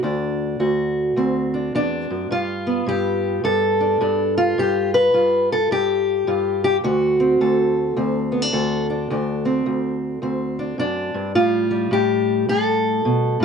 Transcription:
steel-string acoustic guitar
0.03 D2 D4
0.60 D2 F#4
1.16 D2 C4
1.54 D4
1.75 E2 D4
2.10 F#2
2.31 G2 F4
2.67 B3
2.87 G2 G4
3.44 G2 A4
3.81 D4
4.01 G2 D4
4.38 F4
4.58 G2 G4
4.94 B4
5.14 G2 F4
5.52 A4
5.71 G2 G4
6.27 G2 F4
6.64 G4
6.84 D2 F#4
7.20 C4
7.41 D2 A4
7.97 D2 C4
8.32 B3
8.42 D4
8.53 D2 A4
8.90 D4
9.10 D2 D4
9.45 C4
9.66 D2
10.22 D2 C4
10.59 D4
10.78 F#2 D4
11.14 G2
11.35 A2 G3 F4
11.71 G3
11.91 A2 G4
12.49 A2 A4
13.05 B2
13.40 A2

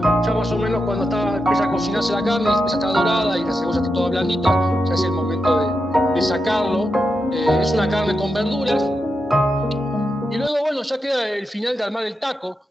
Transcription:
grand piano
0.03 A#1 D#5 G#5 C6 D#6
0.28 A#3
0.51 F3
0.74 A#3
0.98 C#4
1.23 D#4
1.46 C#4 C#5 F#5 A#5 C#6
1.71 F3
1.95 A#3
2.21 G#3
2.46 A#3 D#5 G#5 C6 D#6
2.72 C#4
2.95 F3 F5 A#5 C#6 F6
3.23 C#4
3.48 A#3
3.73 F2
3.98 A#3
4.21 F3
4.45 F#2 C#5 F#5 A#5 C#6
4.72 A#3
4.98 F#3
5.21 A#3
5.44 C4 D#5 G#5 C6 D#6
5.71 C#4
5.94 C4 A#4 D#5 F#5 A#5
6.21 F#3
6.46 A#3
6.70 G#3
6.94 A#3 C5 F5 G#5 C6
7.21 C4
7.46 D#2 A#4 D#5 F#5 A#5
7.75 G#3
8.07 F#3
8.38 G#3
8.68 C#4 G#4 C#5 F5 G#5
9.02 D#4
9.31 C#2 D#5 G#5 C6 D#6
9.63 A#3
9.93 G#3
10.22 A#3

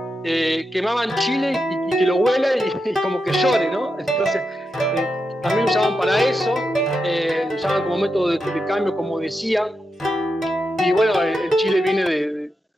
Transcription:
lute
Already playing: B2 F#3 B3 D#4
1.10 E3 B3
1.17 G4
1.54 E4
1.92 F#4
2.26 G4
2.60 A4
2.96 G4
3.27 D3 F#3
3.32 B3 F#4
3.52 E4
4.08 D4
4.26 E4
4.74 C3 E3
4.78 A3 D4
4.97 C4
5.44 C3 E3
5.48 G3 E4
5.67 F#4
5.83 G4
6.02 A4
6.12 C3 E3
6.17 A3 G4
6.40 F#4
6.56 E4
6.75 D4
6.86 D3 F#3
6.91 A3 C4
7.29 B3
7.50 A3
7.62 G2 D3
7.68 G3 C4
8.41 G2 D3 G3
8.47 B3
10.00 E2 E3
10.04 B3 G4
10.42 E4
10.79 F#4
10.97 A4
11.14 G4
11.35 B4
11.51 A4
11.68 F#4
11.87 G4

